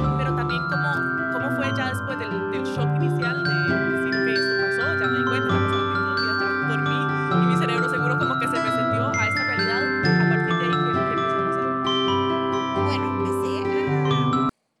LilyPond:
<<
  \new Staff \with { instrumentName = "Glockenspiel" } { \time 4/4 \key c \major \tempo 4 = 132 e'''4 f'''8 g'''2 c'''8~ | c'''4 r2 f'''8 g'''8~ | g'''4 a'''8 g'''4 f'''8 e'''8 c'''8 | d'''8 d'''8 f'''8 g'''4. d'''4 |
e'''4 f'''4 e'''4 e'''4 | c''''8 a'''8 g'''4 a'''4 d'''8 e'''8~ | e'''8 d'''4. c'''8 b''4 c'''8~ | c'''2~ c'''8.~ c'''32 c'''32 d'''8 e'''8 | }
  \new Staff \with { instrumentName = "Steel-string acoustic guitar" } { \time 4/4 \key c \major << { r8 f'4. r8 e'4. | r8 d'4 c'8 r8 f'4. | <g c' e' g'>8 e'4 c'8 g'2 | <g c' d' g'>8 d'4 c'8 g'4 d'8 g'8 |
<f d' f' a'>8 f'4. r8 d'16 e'4~ e'16 | r8 d'4 c'8 <f d' f' a'>8 f'4. | <g c' e' g'>8 e'4 c'8 g'4 e'8 g'8 | <g c' d' g'>8 d'4 c'8 g'2 | } \\ { d4 e8 d8 c4 b,8 a,8 | g,4 g4 d4 e8 d8 | c4 g4. g,8 b,8 a,8 | g,4 g4. d4. |
d4 e8 d8 c4 b,8 a,8 | g,4 g4 d4 e8 d8 | c4 g4. g,4. | g,4 g4. d8 b,8 c8 | } >> }
>>